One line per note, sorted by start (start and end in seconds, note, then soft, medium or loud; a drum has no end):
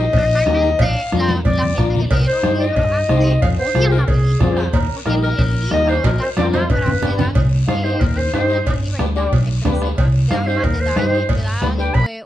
0.00 0.82 D#5 loud
0.13 0.40 A#1 medium
0.13 bombo low medium
0.13 cowbell medium
0.13 high conga soft
0.13 long guiro medium
0.46 0.72 D#2 medium
0.46 0.69 D#4 medium
0.46 0.69 G4 medium
0.46 0.70 A#4 medium
0.46 bombo rim medium
0.46 high conga medium
0.46 low timbale medium
0.46 short guiro medium
0.63 short guiro medium
0.79 0.93 A#1 medium
0.79 1.19 F5 loud
0.79 bombo low medium
0.79 cowbell loud
0.79 high conga soft
0.79 long guiro medium
1.12 1.39 F2 medium
1.12 1.35 D4 medium
1.12 1.35 F4 medium
1.12 1.36 A#4 medium
1.12 bombo rim medium
1.12 high conga medium
1.12 short guiro medium
1.29 high conga loud
1.29 short guiro medium
1.45 1.71 F2 medium
1.45 1.91 D5 medium
1.45 bombo low medium
1.45 cowbell medium
1.45 high conga medium
1.45 long guiro medium
1.62 low conga medium
1.78 2.04 A#1 medium
1.78 2.01 D4 medium
1.78 2.01 F4 medium
1.78 2.01 A#4 medium
1.78 bombo low medium
1.78 bombo rim medium
1.78 short guiro medium
1.95 low conga medium
1.95 short guiro medium
2.11 2.24 C2 medium
2.11 2.18 A#4 medium
2.11 bombo low medium
2.11 cowbell loud
2.11 high conga soft
2.11 long guiro medium
2.28 2.58 C5 medium
2.43 2.69 G2 medium
2.43 2.66 D#4 medium
2.43 2.66 G4 medium
2.43 2.67 C5 medium
2.43 bombo rim medium
2.43 high conga medium
2.43 short guiro medium
2.60 3.38 D#5 medium
2.60 short guiro medium
2.76 3.02 G2 medium
2.76 bombo low medium
2.76 cowbell medium
2.76 high conga soft
2.76 long guiro medium
3.09 3.35 C2 medium
3.09 3.32 D#4 medium
3.09 3.32 G4 medium
3.09 3.32 C5 medium
3.09 bombo rim medium
3.09 high conga medium
3.09 short guiro medium
3.26 short guiro medium
3.42 3.55 F2 loud
3.42 3.49 F5 medium
3.42 bombo low medium
3.42 cowbell loud
3.42 high conga soft
3.42 long guiro medium
3.59 3.89 C5 medium
3.75 4.01 C2 medium
3.75 3.98 F4 medium
3.75 3.98 G#4 medium
3.75 3.98 C5 medium
3.75 bombo rim medium
3.75 high conga medium
3.75 short guiro medium
3.91 4.09 A#4 medium
3.91 short guiro medium
4.08 4.34 C2 medium
4.08 4.57 G#4 medium
4.08 bombo low medium
4.08 cowbell medium
4.08 high conga soft
4.08 long guiro medium
4.40 4.67 F2 medium
4.40 4.63 F4 medium
4.40 4.63 G#4 medium
4.40 4.64 C5 medium
4.40 4.57 D5 medium
4.40 bombo low medium
4.40 bombo rim medium
4.40 high conga medium
4.40 low conga medium
4.40 low timbale medium
4.40 short guiro medium
4.56 4.73 C5 medium
4.56 bombo rim medium
4.56 short guiro medium
4.73 4.86 D#2 loud
4.73 4.96 A#4 medium
4.73 bombo low medium
4.73 cowbell loud
4.73 long guiro medium
5.06 5.32 A#1 medium
5.06 5.29 D#4 medium
5.06 5.29 G4 medium
5.06 5.14 A#4 medium
5.06 5.29 A#4 medium
5.06 bombo rim medium
5.06 high conga medium
5.06 short guiro medium
5.23 5.69 A#4 medium
5.23 short guiro medium
5.38 5.65 A#1 medium
5.38 bombo low medium
5.38 cowbell medium
5.38 high conga soft
5.38 long guiro medium
5.71 5.97 D#2 medium
5.71 5.94 D#4 medium
5.71 5.94 G4 medium
5.71 5.94 A#4 medium
5.71 5.88 D#5 loud
5.71 bombo rim medium
5.71 high conga medium
5.71 short guiro medium
5.88 6.04 C5 medium
5.88 bombo rim medium
5.88 short guiro medium
6.04 6.17 A#1 medium
6.04 6.20 A#4 medium
6.04 bombo low medium
6.04 cowbell loud
6.04 high conga soft
6.04 high timbale medium
6.04 long guiro medium
6.22 6.29 C5 medium
6.37 6.63 F2 medium
6.37 6.60 D4 medium
6.37 6.60 F4 medium
6.37 6.60 A#4 medium
6.37 6.46 D5 medium
6.37 bombo rim medium
6.37 high conga loud
6.37 low timbale medium
6.37 short guiro medium
6.53 6.61 C5 medium
6.53 high conga medium
6.53 high timbale medium
6.53 short guiro medium
6.70 6.96 G1 medium
6.70 7.16 B4 medium
6.70 bombo low medium
6.70 cowbell medium
6.70 low timbale medium
6.70 long guiro medium
6.86 low conga medium
6.86 low timbale medium
7.02 7.29 G1 medium
7.02 7.25 D4 medium
7.02 7.26 G4 medium
7.02 7.26 B4 medium
7.02 bombo rim medium
7.02 low conga medium
7.02 low timbale medium
7.02 short guiro medium
7.19 low conga loud
7.19 low timbale medium
7.19 short guiro medium
7.35 7.62 C2 loud
7.35 bombo low medium
7.35 cowbell loud
7.35 high conga soft
7.35 long guiro medium
7.67 7.94 G2 medium
7.67 7.74 D#4 medium
7.67 7.74 G4 medium
7.67 7.74 C5 medium
7.67 7.86 F5 loud
7.67 bombo rim medium
7.67 high conga medium
7.67 short guiro medium
7.84 8.02 D#4 medium
7.84 8.02 G4 medium
7.84 8.02 C5 medium
7.84 short guiro medium
8.00 8.27 D#2 medium
8.00 8.19 A#4 medium
8.00 bombo low medium
8.00 cowbell medium
8.00 high conga soft
8.00 long guiro medium
8.18 8.34 C5 medium
8.33 8.60 G2 medium
8.33 8.57 D#4 medium
8.33 8.57 G4 medium
8.33 8.66 C5 medium
8.33 8.57 C5 medium
8.33 bombo rim medium
8.33 high conga medium
8.33 low timbale medium
8.33 short guiro medium
8.50 short guiro medium
8.66 8.93 G1 medium
8.66 bombo low medium
8.66 cowbell loud
8.66 high conga soft
8.66 long guiro medium
8.99 9.25 D2 medium
8.99 9.05 D4 medium
8.99 9.05 G4 medium
8.99 9.05 B4 medium
8.99 bombo rim medium
8.99 high conga medium
8.99 short guiro medium
9.16 9.33 D4 medium
9.16 9.33 G4 medium
9.16 9.33 D5 medium
9.16 short guiro medium
9.32 9.59 B1 medium
9.32 bombo low medium
9.32 cowbell medium
9.32 high conga soft
9.32 long guiro medium
9.65 9.91 D2 medium
9.65 9.88 D4 medium
9.65 9.88 G4 medium
9.65 9.88 B4 medium
9.65 bombo rim medium
9.65 high conga medium
9.65 low conga medium
9.65 low timbale medium
9.65 short guiro medium
9.82 bombo rim medium
9.82 short guiro medium
9.98 10.24 C2 loud
9.98 bombo low medium
9.98 cowbell loud
9.98 high conga soft
9.98 long guiro medium
10.30 10.57 G2 medium
10.30 10.37 D#4 medium
10.30 10.37 G4 medium
10.30 10.37 C5 medium
10.30 10.49 F5 loud
10.30 bombo rim medium
10.30 high conga medium
10.30 short guiro medium
10.47 10.64 D#4 medium
10.47 10.65 G4 medium
10.47 10.66 C5 medium
10.47 10.65 C5 medium
10.47 short guiro medium
10.63 10.90 D#2 medium
10.63 10.83 A#4 medium
10.63 bombo low medium
10.63 cowbell medium
10.63 high conga soft
10.63 long guiro medium
10.81 10.96 C5 medium
10.96 11.22 G2 medium
10.96 11.19 D#4 medium
10.96 11.19 G4 medium
10.96 11.19 C5 medium
10.96 11.29 C5 medium
10.96 bombo rim medium
10.96 high conga medium
10.96 short guiro medium
11.14 short guiro medium
11.29 11.55 G1 loud
11.29 bombo low medium
11.29 cowbell loud
11.29 high conga soft
11.29 long guiro medium
11.62 11.88 D2 medium
11.62 11.68 D4 medium
11.62 11.68 G4 medium
11.62 11.68 B4 medium
11.62 bombo rim medium
11.62 high conga medium
11.62 short guiro medium
11.78 11.95 D4 medium
11.78 11.95 G4 medium
11.78 11.96 B4 medium
11.78 11.96 G5 medium
11.78 short guiro medium
11.94 12.06 B1 medium
11.94 12.06 B5 medium
11.94 bombo low medium
11.94 cowbell medium
11.94 high conga soft
11.94 long guiro medium